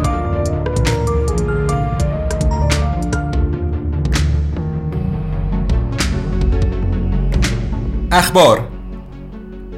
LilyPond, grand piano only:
\new Staff \with { instrumentName = "Grand piano" } { \time 4/4 \key bes \phrygian \tempo 4 = 146 f''8. d''16 ees''8 ces''8 bes'8 bes'8 aes'8 aes'8 | f''8. d''16 ees''8 ees''8. d''8 f''8. f''8 | r1 | r1 |
r1 | }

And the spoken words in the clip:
اخبار.